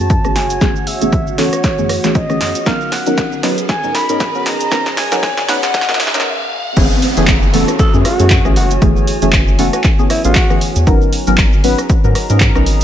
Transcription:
Already playing: F#4 C#5 F#5 A5, riser
0.00 F#2 E3 A3 B3 C#4 G#4
0.10 kick, closed hi-hat, shaker
0.25 A1 E3 A3 B3 C#4 G#4, cross-stick, shaker
0.36 F#1 G#5, snare, open hi-hat
0.50 closed hi-hat, shaker
0.61 F#1 E3 A3 B3 C#4 G#4, kick, snare, closed hi-hat, shaker
0.76 shaker
0.87 E5, open hi-hat
1.01 F#1 E3 A3 B3 C#4 G#4, closed hi-hat, shaker
1.13 F#1, kick, closed hi-hat, shaker
1.27 shaker
1.38 E3 A3 B3 C#4 A4 C#5, snare, open hi-hat
1.53 cross-stick, closed hi-hat, shaker
1.64 kick, snare, closed hi-hat, shaker
1.78 F#2 E3 A3 B3 C#4 G#4, shaker
1.89 cross-stick, open hi-hat
2.04 A1 E3 A3 B3 C#4 G#4, snare, closed hi-hat, shaker
2.15 D#5, kick, closed hi-hat, shaker
2.30 E3 A3 B3 C#4 G#4, cross-stick, shaker
2.41 F#2, snare, open hi-hat
2.55 closed hi-hat, shaker
2.66 G#1 F#3 B3 C#4 D#4 G#4 A#4 F5, kick, snare, closed hi-hat, shaker
2.81 shaker
2.92 F#5, snare, open hi-hat
3.06 G#1 F#3 B3 C#4 D#4 A#4, closed hi-hat, shaker
3.18 G#1, kick, snare, closed hi-hat, shaker
3.32 shaker
3.43 F#3 B3 C#4 D#4 B4, snare, open hi-hat
3.56 D#5, closed hi-hat, shaker
3.69 G#5, kick, snare, closed hi-hat, shaker
3.83 G#2 F#3 B3 C#4 D#4 A#4, shaker
3.95 B5, snare, open hi-hat
4.09 G#2 F#3 B3 C#4 D#4 A#4 G#5, closed hi-hat, shaker
4.20 kick, snare, closed hi-hat, shaker
4.35 B1 F#3 B3 C#4 D#4 A#4, shaker
4.46 G#1 A#5, snare, open hi-hat
4.60 closed hi-hat, shaker
4.71 G#1 F#3 B3 C#4 D#4 A#4, kick, snare, closed hi-hat, shaker
4.86 snare, shaker
4.97 G#5, snare, open hi-hat
5.12 G#1 F#3 B3 C#4 D#4 A#4, snare, closed hi-hat, shaker
5.23 G#1, kick, snare, closed hi-hat, shaker
5.37 snare, shaker
5.48 F#3 B3 C#4 D#4 B4 F#5, snare, open hi-hat
5.63 snare, closed hi-hat, shaker
5.74 kick, snare, closed hi-hat, shaker
5.81 snare
5.89 F#3 B3 C#4 D#4 A#4, snare, shaker
5.94 snare
6.00 snare, open hi-hat
6.07 snare
6.14 B1 F#3 B3 C#4 D#4 A#4, snare, closed hi-hat, shaker
6.20 snare
6.77 F#1 E3 A3 B3 C#4 F#4 G#4, kick, closed hi-hat, crash, downlifter, shaker
6.91 shaker
6.98 C#5
7.02 open hi-hat
7.17 F#1 E3 A3 B3 C#4 G#4, closed hi-hat, shaker
7.27 F#1, kick, clap, closed hi-hat, shaker
7.43 shaker
7.54 E3 A3 B3 C#4 A4, open hi-hat
7.68 cross-stick, closed hi-hat, shaker
7.79 A4, kick, closed hi-hat, shaker
7.94 F#2 E3 A3 B3 C#4 G#4, shaker
8.02 F#4 G#5, cross-stick, open hi-hat
8.19 F#2 E3 A3 B3 C#4 G#4, closed hi-hat, shaker
8.30 kick, clap, closed hi-hat, shaker
8.45 A1 E3 A3 B3 C#4 G#4, cross-stick, shaker
8.56 F#1 F#4, open hi-hat
8.71 closed hi-hat, shaker
8.82 F#1 E3 A3 B3 C#4 G#4, kick, closed hi-hat, shaker
8.96 shaker
9.07 open hi-hat
9.22 F#1 E3 A3 B3 C#4 G#4, closed hi-hat, shaker
9.33 F#1, kick, clap, closed hi-hat, shaker
9.48 shaker
9.59 E3 A3 B3 C#4 F#4 A4, open hi-hat
9.73 F#4, cross-stick, closed hi-hat, shaker
9.84 kick, clap, closed hi-hat, shaker
9.99 E3 A3 B3 C#4 G#4, shaker
10.10 E4, cross-stick, open hi-hat
10.25 A1 E3 A3 B3 C#4 F#4 G#4, closed hi-hat, shaker
10.35 kick, clap, closed hi-hat, shaker
10.50 E3 A3 B3 C#4 G#4, cross-stick, shaker
10.61 open hi-hat
10.76 E2, closed hi-hat, shaker
10.87 G#1 F#3 B3 C#4 D#4 G#4 A#4, kick, closed hi-hat, shaker
11.02 shaker
11.13 open hi-hat
11.17 A#5
11.27 G#1 F#3 B3 C#4 D#4 A#4, closed hi-hat, shaker
11.38 G#1, kick, clap, closed hi-hat, shaker
11.53 shaker
11.64 F#3 B3 C#4 D#4 B4, open hi-hat
11.72 D#5
11.78 cross-stick, closed hi-hat, shaker
11.90 kick, closed hi-hat, shaker
12.04 G#2 F#3 B3 C#4 D#4 A#4, shaker
12.15 cross-stick, open hi-hat
12.30 G#2 F#3 B3 C#4 D#4 A#4, closed hi-hat, shaker
12.40 kick, clap, closed hi-hat, shaker
12.55 B1 F#3 B3 C#4 D#4 A#4, cross-stick, shaker
12.66 G#1, open hi-hat

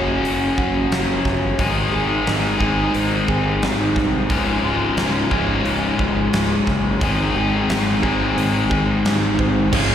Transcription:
Already playing: F#1 F#2 C#3 F#3 C#4 F#4
0.23 F#1 F#3, open hi-hat
0.58 F#1 F#4, kick
0.91 F#1 C#4, snare, open hi-hat
1.25 G1 F#3, kick, snare
1.59 G#1 G#2 D#3 G#3 C4 D#4 G#4, kick, open hi-hat
1.92 G#1 G#4
2.27 G#1 D#4, snare, open hi-hat
2.59 G#1 G#2 D#3 G#3 C4 D#4 G#4, kick
2.94 G#1 C4, open hi-hat
3.28 G#1 G#4, kick
3.62 G#1 D#4, snare, open hi-hat
3.96 C2 C4, kick, snare
4.29 C#1 C#2 G#2 C#3 G#3 F4, kick, open hi-hat
4.63 C#1 F4
4.97 C#1 G#3, snare, open hi-hat
5.31 C#1 C#2 G#2 C#3 G#3 F4, kick
5.65 C#1 C#3, open hi-hat
5.99 C#1 F4, kick
6.33 C#1 G#3, snare, open hi-hat
6.67 F#1 C#3, kick, snare
7.00 G#1 G#2 D#3 G#3 C4 D#4 G#4, kick, open hi-hat
7.35 G#1 G#4
7.68 G#1 D#4, snare, open hi-hat
8.02 G#1 G#2 D#3 G#3 C4 D#4 G#4, kick
8.36 G#1 C4, open hi-hat
8.69 G#1 G#4, kick
9.04 G#1 D#4, snare, open hi-hat
9.39 G#1 C4, kick
9.73 C#1 C#2 G#2 C#3 G#3 F4 G#4 C#5 F5 C#6, kick, crash

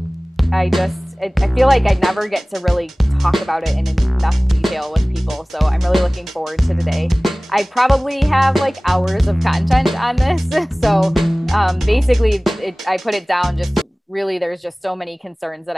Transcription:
0.39 E2, kick
0.73 cross-stick, snare
1.37 B1, kick, closed hi-hat
1.58 closed hi-hat
1.70 closed hi-hat
1.88 kick, closed hi-hat
2.03 cross-stick, snare
2.21 closed hi-hat
2.36 closed hi-hat
2.55 closed hi-hat
2.68 kick, closed hi-hat
2.89 closed hi-hat
3.00 C#2, kick, closed hi-hat
3.20 closed hi-hat
3.34 cross-stick, snare
3.66 C2, closed hi-hat
3.86 closed hi-hat
3.98 B1, kick, closed hi-hat
4.19 closed hi-hat
4.31 closed hi-hat
4.49 kick, closed hi-hat
4.64 cross-stick, snare
4.82 closed hi-hat
4.96 B1, kick, closed hi-hat
5.16 closed hi-hat
5.30 closed hi-hat
5.50 closed hi-hat
5.61 B1, kick, closed hi-hat
5.81 closed hi-hat
5.94 cross-stick, snare
6.13 closed hi-hat
6.27 closed hi-hat
6.46 closed hi-hat
6.59 E2, kick, closed hi-hat
6.80 closed hi-hat
6.92 closed hi-hat
7.10 kick, closed hi-hat
7.25 cross-stick, snare
7.43 closed hi-hat
7.58 closed hi-hat
7.77 closed hi-hat
7.90 kick, closed hi-hat
8.10 closed hi-hat
8.22 F#2, kick, closed hi-hat
8.42 closed hi-hat
8.55 cross-stick, snare
8.74 closed hi-hat
8.87 F2, closed hi-hat
9.07 closed hi-hat
9.20 E2, kick, closed hi-hat
9.41 closed hi-hat
9.53 closed hi-hat
9.71 kick, closed hi-hat
9.86 cross-stick, snare
10.18 E2, kick, closed hi-hat
10.37 closed hi-hat
10.51 closed hi-hat
10.71 E2
10.83 E3, closed hi-hat
11.02 closed hi-hat
11.16 E3, cross-stick, snare
11.48 E2, closed hi-hat
11.68 closed hi-hat
11.81 B1, closed hi-hat
12.02 closed hi-hat
12.14 closed hi-hat
12.31 closed hi-hat
12.46 cross-stick, snare, closed hi-hat
12.79 closed hi-hat
12.98 closed hi-hat
13.12 closed hi-hat
13.43 C#2, closed hi-hat
13.63 closed hi-hat
13.76 cross-stick, snare, closed hi-hat

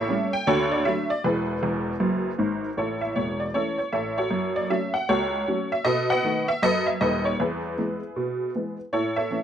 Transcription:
Already playing: A1 A2 G4 A4 C#5 E5
0.09 G3 A3 C#4
0.33 G5
0.47 D2 D3 F#4 A4 C#5
0.72 D5
0.85 F#3 A3 D4 E5
1.10 D5
1.24 E1 E2 E4 G#4 B4
1.63 E1 E2
2.00 F#1 F#2
2.39 G#1 G#2
2.77 A1 A2 E4 A4 C#5
3.01 E5
3.16 E1 E2 C#5
3.40 D5
3.54 E3 A3 C#4 E4 A4 C#5
3.78 C#5
3.93 A1 A2 A4 C#5 E5
4.18 F#4 A4 C#5
4.31 F#2
4.56 D5
4.70 F#3 A3 C#4 E5
4.94 F#5
5.09 C#2 F#4 A4 C#5
5.48 F#3 A3 C#4
5.72 E5
5.85 B2 A4 B4 D#5
6.10 B4 D#5 F#5
6.25 D#3 A3 B3
6.48 E5
6.63 F#2 A4 B4 D#5
6.86 E5
7.01 D#1 D#2 A4 B4 D#5
7.25 C#5
7.40 E2 E4 G#4 B4
7.78 E3 G#3 B3
8.16 B2
8.55 E3 G#3 B3
8.93 A2 E4 A4 C#5
9.16 A4 C#5 E5
9.30 E3 A3 C#4

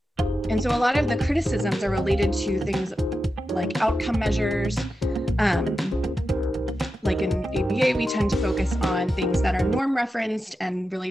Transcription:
0.18 F1 D#4 F4 G4 G#4 C5, kick, closed hi-hat
0.44 F1, muted clean electric guitar stroke, closed hi-hat
0.58 C4, closed hi-hat
0.69 D#4, snare, closed hi-hat
0.83 muted clean electric guitar stroke
0.94 G#1 D#4 G4 G#4 C5, kick, closed hi-hat
1.08 C4, closed hi-hat
1.20 F1 C4, kick, closed hi-hat
1.34 muted clean electric guitar stroke
1.46 A#1 D#4 G4 G#4 C5, kick, closed hi-hat
1.59 A#3, closed hi-hat
1.71 G4 A#4, muted clean electric guitar stroke, snare, closed hi-hat
1.85 G#1 G#4 C5, closed hi-hat
1.97 D#2 C4 C5 D#5, closed hi-hat
2.10 D2 C4 F5, kick, closed hi-hat
2.22 C#2 C#4 D#4 F4 G#4 C5, kick, closed hi-hat
2.47 C#2, muted clean electric guitar stroke, closed hi-hat
2.61 A#3, closed hi-hat
2.73 C4, snare, closed hi-hat
2.87 muted clean electric guitar stroke
2.98 D#2 D#4 F4 G#4 C5, kick, closed hi-hat
3.12 A#3, closed hi-hat
3.24 C#2, kick, closed hi-hat
3.38 C4
3.49 F2 D#4 F4 G#4 C#5, muted clean electric guitar stroke, closed hi-hat
3.63 G#3, closed hi-hat
3.75 A#3, snare, closed hi-hat
3.88 D#2 D#4 F4 G#4 C5, muted clean electric guitar stroke, closed hi-hat
4.00 C2, closed hi-hat
4.14 B1 C4, kick, closed hi-hat
4.25 A#1 A#3 C#4 F4 G#4 C5, kick, closed hi-hat
4.51 A#1, muted clean electric guitar stroke, closed hi-hat
4.65 G#3, closed hi-hat
4.76 C4, snare, closed hi-hat
4.90 muted clean electric guitar stroke
5.01 C2 C#4 F4 G#4 C5, kick, closed hi-hat
5.15 A#3, closed hi-hat
5.28 A#1 A#3, kick, closed hi-hat
5.41 muted clean electric guitar stroke
5.53 C#4 F4 G#4 C5, kick, closed hi-hat
5.66 G#3, closed hi-hat
5.78 muted clean electric guitar stroke, snare, closed hi-hat
5.91 C2 C#4 F4 G#4 C5, closed hi-hat
6.04 D2 A#3, closed hi-hat
6.17 C#2 A#3, kick, closed hi-hat
6.29 C2 C4 D#4 G4 A#4 C5, kick, closed hi-hat
6.43 closed hi-hat
6.54 C2, muted clean electric guitar stroke, closed hi-hat
6.68 A#3, closed hi-hat
6.80 C4, snare, closed hi-hat
6.94 muted clean electric guitar stroke, closed hi-hat
7.05 D#2 D#4 G4 A#4 C5 D#5, kick, closed hi-hat
7.19 A#3, closed hi-hat
7.31 C2 D#5, kick, closed hi-hat
7.44 C4, closed hi-hat
7.55 G2 D#4 G4 A#4 C5 G5, muted clean electric guitar stroke, kick, closed hi-hat
7.70 G3, closed hi-hat
7.81 A#3 A#5, snare, closed hi-hat
7.94 C3 D#4 G4 A#4 D#5, muted clean electric guitar stroke, closed hi-hat
8.07 C6, closed hi-hat
8.20 C#2 C4, kick, closed hi-hat
8.32 C2 C3 C4 D#4 G4 A#4 C5, kick, closed hi-hat, crash
8.57 C2, muted clean electric guitar stroke, closed hi-hat
8.71 A#3, closed hi-hat
8.82 D#4 G4 A#4 C5, snare, closed hi-hat
8.96 muted clean electric guitar stroke
9.08 D#2, kick, open hi-hat
9.21 C4 D#4 G4 A#4 C5, closed hi-hat
9.34 C2 C4, kick, closed hi-hat
9.47 muted clean electric guitar stroke
9.59 F2 D#4 G4 A#4 C5, kick, closed hi-hat
9.73 A#3, closed hi-hat

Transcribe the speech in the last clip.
and so a lot of the criticisms are related to things like outcome measures. Um, like in ABA, we tend to focus on things that are norm referenced and really